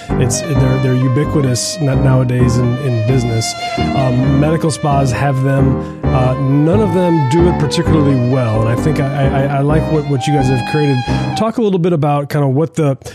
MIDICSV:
0, 0, Header, 1, 4, 480
1, 0, Start_track
1, 0, Key_signature, -3, "minor"
1, 0, Tempo, 457317
1, 585, Time_signature, 4, 2, 24, 8
1, 11983, End_track
2, 0, Start_track
2, 0, Title_t, "Violin"
2, 0, Program_c, 0, 40
2, 344, Note_on_c, 0, 75, 87
2, 460, Note_on_c, 0, 74, 87
2, 475, Note_off_c, 0, 75, 0
2, 1065, Note_on_c, 0, 72, 77
2, 1081, Note_off_c, 0, 74, 0
2, 1557, Note_on_c, 0, 75, 76
2, 1573, Note_off_c, 0, 72, 0
2, 2282, Note_off_c, 0, 75, 0
2, 2527, Note_on_c, 0, 72, 71
2, 2769, Note_on_c, 0, 74, 74
2, 2785, Note_off_c, 0, 72, 0
2, 3002, Note_on_c, 0, 75, 86
2, 3018, Note_off_c, 0, 74, 0
2, 3243, Note_on_c, 0, 77, 106
2, 3259, Note_off_c, 0, 75, 0
2, 4196, Note_on_c, 0, 75, 85
2, 4212, Note_off_c, 0, 77, 0
2, 4442, Note_on_c, 0, 74, 82
2, 4458, Note_off_c, 0, 75, 0
2, 4687, Note_on_c, 0, 72, 71
2, 4703, Note_off_c, 0, 74, 0
2, 4913, Note_on_c, 0, 74, 78
2, 4928, Note_off_c, 0, 72, 0
2, 5165, Note_on_c, 0, 75, 87
2, 5181, Note_off_c, 0, 74, 0
2, 5400, Note_on_c, 0, 72, 72
2, 5416, Note_off_c, 0, 75, 0
2, 6105, Note_off_c, 0, 72, 0
2, 6351, Note_on_c, 0, 74, 84
2, 6584, Note_on_c, 0, 72, 73
2, 6600, Note_off_c, 0, 74, 0
2, 6826, Note_on_c, 0, 71, 77
2, 6842, Note_off_c, 0, 72, 0
2, 7067, Note_on_c, 0, 69, 93
2, 7083, Note_off_c, 0, 71, 0
2, 8012, Note_on_c, 0, 71, 81
2, 8027, Note_off_c, 0, 69, 0
2, 8246, Note_on_c, 0, 72, 92
2, 8262, Note_off_c, 0, 71, 0
2, 8495, Note_on_c, 0, 75, 83
2, 8511, Note_off_c, 0, 72, 0
2, 8734, Note_on_c, 0, 74, 76
2, 8749, Note_off_c, 0, 75, 0
2, 8982, Note_on_c, 0, 72, 82
2, 8997, Note_off_c, 0, 74, 0
2, 9225, Note_on_c, 0, 74, 78
2, 9240, Note_off_c, 0, 72, 0
2, 9946, Note_off_c, 0, 74, 0
2, 10202, Note_on_c, 0, 75, 84
2, 10443, Note_on_c, 0, 77, 78
2, 10459, Note_off_c, 0, 75, 0
2, 10675, Note_off_c, 0, 77, 0
2, 10687, Note_on_c, 0, 79, 85
2, 10924, Note_on_c, 0, 80, 100
2, 10940, Note_off_c, 0, 79, 0
2, 11885, Note_on_c, 0, 79, 85
2, 11900, Note_off_c, 0, 80, 0
2, 11983, Note_off_c, 0, 79, 0
2, 11983, End_track
3, 0, Start_track
3, 0, Title_t, "Grand piano"
3, 0, Program_c, 1, 0
3, 102, Note_on_c, 1, 31, 80
3, 103, Note_on_c, 1, 50, 68
3, 104, Note_on_c, 1, 59, 60
3, 105, Note_on_c, 1, 43, 75
3, 105, Note_on_c, 1, 55, 62
3, 108, Note_on_c, 1, 67, 73
3, 305, Note_off_c, 1, 31, 0
3, 305, Note_off_c, 1, 50, 0
3, 306, Note_off_c, 1, 43, 0
3, 306, Note_off_c, 1, 59, 0
3, 307, Note_off_c, 1, 55, 0
3, 308, Note_off_c, 1, 67, 0
3, 576, Note_on_c, 1, 50, 62
3, 579, Note_on_c, 1, 55, 60
3, 580, Note_on_c, 1, 60, 58
3, 581, Note_on_c, 1, 48, 78
3, 581, Note_on_c, 1, 63, 67
3, 582, Note_on_c, 1, 36, 72
3, 782, Note_off_c, 1, 50, 0
3, 784, Note_off_c, 1, 55, 0
3, 785, Note_off_c, 1, 48, 0
3, 785, Note_off_c, 1, 60, 0
3, 785, Note_off_c, 1, 63, 0
3, 786, Note_off_c, 1, 36, 0
3, 1295, Note_on_c, 1, 50, 40
3, 1297, Note_on_c, 1, 31, 48
3, 1299, Note_on_c, 1, 43, 49
3, 1299, Note_on_c, 1, 60, 39
3, 1299, Note_on_c, 1, 63, 46
3, 1302, Note_on_c, 1, 55, 38
3, 1503, Note_off_c, 1, 50, 0
3, 1505, Note_off_c, 1, 31, 0
3, 1505, Note_off_c, 1, 60, 0
3, 1505, Note_off_c, 1, 63, 0
3, 1506, Note_off_c, 1, 43, 0
3, 1507, Note_off_c, 1, 55, 0
3, 2023, Note_on_c, 1, 50, 63
3, 2025, Note_on_c, 1, 36, 74
3, 2028, Note_on_c, 1, 55, 60
3, 2029, Note_on_c, 1, 48, 72
3, 2030, Note_on_c, 1, 63, 70
3, 2031, Note_on_c, 1, 60, 57
3, 2233, Note_off_c, 1, 50, 0
3, 2234, Note_off_c, 1, 36, 0
3, 2235, Note_off_c, 1, 55, 0
3, 2236, Note_off_c, 1, 48, 0
3, 2237, Note_off_c, 1, 60, 0
3, 2237, Note_off_c, 1, 63, 0
3, 2512, Note_on_c, 1, 51, 69
3, 2513, Note_on_c, 1, 39, 75
3, 2518, Note_on_c, 1, 58, 52
3, 2519, Note_on_c, 1, 55, 58
3, 2519, Note_on_c, 1, 65, 66
3, 2719, Note_off_c, 1, 39, 0
3, 2721, Note_off_c, 1, 58, 0
3, 2722, Note_off_c, 1, 55, 0
3, 2722, Note_off_c, 1, 65, 0
3, 2723, Note_off_c, 1, 51, 0
3, 3230, Note_on_c, 1, 46, 50
3, 3230, Note_on_c, 1, 51, 44
3, 3231, Note_on_c, 1, 34, 50
3, 3231, Note_on_c, 1, 55, 38
3, 3236, Note_on_c, 1, 58, 38
3, 3239, Note_on_c, 1, 65, 45
3, 3438, Note_off_c, 1, 46, 0
3, 3438, Note_off_c, 1, 51, 0
3, 3438, Note_off_c, 1, 55, 0
3, 3439, Note_off_c, 1, 34, 0
3, 3441, Note_off_c, 1, 58, 0
3, 3443, Note_off_c, 1, 65, 0
3, 3960, Note_on_c, 1, 51, 79
3, 3961, Note_on_c, 1, 39, 76
3, 3964, Note_on_c, 1, 58, 60
3, 3965, Note_on_c, 1, 55, 59
3, 3965, Note_on_c, 1, 65, 71
3, 4161, Note_off_c, 1, 39, 0
3, 4162, Note_off_c, 1, 51, 0
3, 4162, Note_off_c, 1, 58, 0
3, 4163, Note_off_c, 1, 55, 0
3, 4163, Note_off_c, 1, 65, 0
3, 4262, Note_on_c, 1, 36, 45
3, 4320, Note_off_c, 1, 36, 0
3, 4321, Note_on_c, 1, 37, 55
3, 4379, Note_off_c, 1, 37, 0
3, 4390, Note_on_c, 1, 38, 64
3, 4442, Note_on_c, 1, 51, 71
3, 4443, Note_off_c, 1, 38, 0
3, 4443, Note_on_c, 1, 55, 60
3, 4443, Note_on_c, 1, 60, 59
3, 4446, Note_on_c, 1, 39, 71
3, 4446, Note_on_c, 1, 67, 69
3, 4640, Note_off_c, 1, 55, 0
3, 4640, Note_off_c, 1, 60, 0
3, 4641, Note_off_c, 1, 39, 0
3, 4641, Note_off_c, 1, 67, 0
3, 4642, Note_off_c, 1, 51, 0
3, 5144, Note_on_c, 1, 51, 50
3, 5150, Note_on_c, 1, 55, 43
3, 5151, Note_on_c, 1, 60, 41
3, 5151, Note_on_c, 1, 67, 47
3, 5152, Note_on_c, 1, 39, 51
3, 5348, Note_off_c, 1, 51, 0
3, 5349, Note_off_c, 1, 55, 0
3, 5349, Note_off_c, 1, 60, 0
3, 5349, Note_off_c, 1, 67, 0
3, 5350, Note_off_c, 1, 39, 0
3, 5856, Note_on_c, 1, 51, 79
3, 5858, Note_on_c, 1, 39, 76
3, 5858, Note_on_c, 1, 55, 63
3, 5858, Note_on_c, 1, 60, 61
3, 5860, Note_on_c, 1, 67, 73
3, 6059, Note_off_c, 1, 39, 0
3, 6059, Note_off_c, 1, 55, 0
3, 6059, Note_off_c, 1, 60, 0
3, 6060, Note_off_c, 1, 51, 0
3, 6060, Note_off_c, 1, 67, 0
3, 6332, Note_on_c, 1, 50, 79
3, 6333, Note_on_c, 1, 57, 60
3, 6335, Note_on_c, 1, 38, 79
3, 6335, Note_on_c, 1, 66, 73
3, 6336, Note_on_c, 1, 60, 60
3, 6534, Note_off_c, 1, 57, 0
3, 6536, Note_off_c, 1, 38, 0
3, 6536, Note_off_c, 1, 50, 0
3, 6536, Note_off_c, 1, 60, 0
3, 6536, Note_off_c, 1, 66, 0
3, 7049, Note_on_c, 1, 50, 45
3, 7050, Note_on_c, 1, 45, 56
3, 7050, Note_on_c, 1, 57, 41
3, 7051, Note_on_c, 1, 60, 44
3, 7054, Note_on_c, 1, 33, 55
3, 7057, Note_on_c, 1, 66, 50
3, 7250, Note_off_c, 1, 50, 0
3, 7251, Note_off_c, 1, 45, 0
3, 7251, Note_off_c, 1, 57, 0
3, 7251, Note_off_c, 1, 60, 0
3, 7253, Note_off_c, 1, 33, 0
3, 7254, Note_off_c, 1, 66, 0
3, 7754, Note_on_c, 1, 50, 82
3, 7756, Note_on_c, 1, 57, 61
3, 7757, Note_on_c, 1, 38, 85
3, 7758, Note_on_c, 1, 60, 63
3, 7761, Note_on_c, 1, 66, 77
3, 7963, Note_off_c, 1, 38, 0
3, 7963, Note_off_c, 1, 57, 0
3, 7964, Note_off_c, 1, 50, 0
3, 7964, Note_off_c, 1, 60, 0
3, 7965, Note_off_c, 1, 66, 0
3, 8245, Note_on_c, 1, 31, 75
3, 8246, Note_on_c, 1, 51, 66
3, 8248, Note_on_c, 1, 55, 58
3, 8250, Note_on_c, 1, 43, 78
3, 8250, Note_on_c, 1, 60, 61
3, 8253, Note_on_c, 1, 67, 72
3, 8447, Note_off_c, 1, 31, 0
3, 8447, Note_off_c, 1, 51, 0
3, 8449, Note_off_c, 1, 43, 0
3, 8449, Note_off_c, 1, 55, 0
3, 8450, Note_off_c, 1, 60, 0
3, 8451, Note_off_c, 1, 67, 0
3, 8960, Note_on_c, 1, 51, 45
3, 8960, Note_on_c, 1, 55, 40
3, 8961, Note_on_c, 1, 31, 51
3, 8964, Note_on_c, 1, 43, 53
3, 8966, Note_on_c, 1, 60, 40
3, 8967, Note_on_c, 1, 67, 47
3, 9167, Note_off_c, 1, 55, 0
3, 9168, Note_off_c, 1, 31, 0
3, 9168, Note_off_c, 1, 51, 0
3, 9169, Note_off_c, 1, 43, 0
3, 9170, Note_off_c, 1, 60, 0
3, 9171, Note_off_c, 1, 67, 0
3, 9202, Note_on_c, 1, 50, 59
3, 9206, Note_on_c, 1, 67, 69
3, 9208, Note_on_c, 1, 31, 74
3, 9208, Note_on_c, 1, 43, 69
3, 9208, Note_on_c, 1, 55, 59
3, 9208, Note_on_c, 1, 59, 58
3, 9410, Note_off_c, 1, 50, 0
3, 9411, Note_off_c, 1, 67, 0
3, 9412, Note_off_c, 1, 31, 0
3, 9412, Note_off_c, 1, 55, 0
3, 9412, Note_off_c, 1, 59, 0
3, 9413, Note_off_c, 1, 43, 0
3, 9684, Note_on_c, 1, 50, 70
3, 9684, Note_on_c, 1, 55, 57
3, 9686, Note_on_c, 1, 38, 75
3, 9686, Note_on_c, 1, 59, 55
3, 9687, Note_on_c, 1, 67, 70
3, 9894, Note_off_c, 1, 55, 0
3, 9895, Note_off_c, 1, 38, 0
3, 9895, Note_off_c, 1, 50, 0
3, 9895, Note_off_c, 1, 59, 0
3, 9895, Note_off_c, 1, 67, 0
3, 10173, Note_on_c, 1, 50, 65
3, 10173, Note_on_c, 1, 55, 54
3, 10175, Note_on_c, 1, 36, 75
3, 10176, Note_on_c, 1, 48, 75
3, 10180, Note_on_c, 1, 60, 55
3, 10181, Note_on_c, 1, 63, 65
3, 10380, Note_off_c, 1, 50, 0
3, 10380, Note_off_c, 1, 55, 0
3, 10381, Note_off_c, 1, 36, 0
3, 10381, Note_off_c, 1, 48, 0
3, 10383, Note_off_c, 1, 60, 0
3, 10384, Note_off_c, 1, 63, 0
3, 10904, Note_on_c, 1, 50, 42
3, 10907, Note_on_c, 1, 31, 51
3, 10908, Note_on_c, 1, 43, 48
3, 10908, Note_on_c, 1, 60, 39
3, 10909, Note_on_c, 1, 63, 45
3, 10910, Note_on_c, 1, 55, 37
3, 11108, Note_off_c, 1, 50, 0
3, 11110, Note_off_c, 1, 31, 0
3, 11110, Note_off_c, 1, 43, 0
3, 11110, Note_off_c, 1, 60, 0
3, 11111, Note_off_c, 1, 55, 0
3, 11111, Note_off_c, 1, 63, 0
3, 11631, Note_on_c, 1, 48, 79
3, 11631, Note_on_c, 1, 50, 65
3, 11632, Note_on_c, 1, 60, 60
3, 11633, Note_on_c, 1, 36, 78
3, 11633, Note_on_c, 1, 55, 60
3, 11638, Note_on_c, 1, 63, 74
3, 11831, Note_off_c, 1, 48, 0
3, 11831, Note_off_c, 1, 50, 0
3, 11832, Note_off_c, 1, 36, 0
3, 11832, Note_off_c, 1, 55, 0
3, 11832, Note_off_c, 1, 60, 0
3, 11835, Note_off_c, 1, 63, 0
3, 11983, End_track
4, 0, Start_track
4, 0, Title_t, "Double bass"
4, 0, Program_c, 2, 43
4, 100, Note_on_c, 2, 31, 84
4, 304, Note_off_c, 2, 31, 0
4, 583, Note_on_c, 2, 36, 88
4, 786, Note_off_c, 2, 36, 0
4, 1307, Note_on_c, 2, 31, 57
4, 1509, Note_off_c, 2, 31, 0
4, 2034, Note_on_c, 2, 36, 77
4, 2238, Note_off_c, 2, 36, 0
4, 2516, Note_on_c, 2, 39, 85
4, 2721, Note_off_c, 2, 39, 0
4, 3243, Note_on_c, 2, 34, 57
4, 3445, Note_off_c, 2, 34, 0
4, 3962, Note_on_c, 2, 39, 78
4, 4161, Note_off_c, 2, 39, 0
4, 4199, Note_on_c, 2, 37, 51
4, 4429, Note_off_c, 2, 37, 0
4, 4435, Note_on_c, 2, 39, 90
4, 4636, Note_off_c, 2, 39, 0
4, 5145, Note_on_c, 2, 39, 59
4, 5346, Note_off_c, 2, 39, 0
4, 5861, Note_on_c, 2, 39, 86
4, 6060, Note_off_c, 2, 39, 0
4, 6333, Note_on_c, 2, 38, 88
4, 6534, Note_off_c, 2, 38, 0
4, 7046, Note_on_c, 2, 33, 60
4, 7248, Note_off_c, 2, 33, 0
4, 7761, Note_on_c, 2, 38, 87
4, 7966, Note_off_c, 2, 38, 0
4, 8240, Note_on_c, 2, 31, 89
4, 8444, Note_off_c, 2, 31, 0
4, 8966, Note_on_c, 2, 31, 58
4, 9170, Note_off_c, 2, 31, 0
4, 9202, Note_on_c, 2, 31, 84
4, 9409, Note_off_c, 2, 31, 0
4, 9692, Note_on_c, 2, 38, 78
4, 9898, Note_off_c, 2, 38, 0
4, 10176, Note_on_c, 2, 36, 82
4, 10381, Note_off_c, 2, 36, 0
4, 10900, Note_on_c, 2, 31, 56
4, 11106, Note_off_c, 2, 31, 0
4, 11617, Note_on_c, 2, 36, 80
4, 11824, Note_off_c, 2, 36, 0
4, 11983, End_track
0, 0, End_of_file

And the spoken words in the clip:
It's they're they're ubiquitous nowadays in in business. Um, medical spas have them. Uh, none of them do it particularly well, and I think I, I, I, like what, what you guys have created. Talk a little bit about kind of what the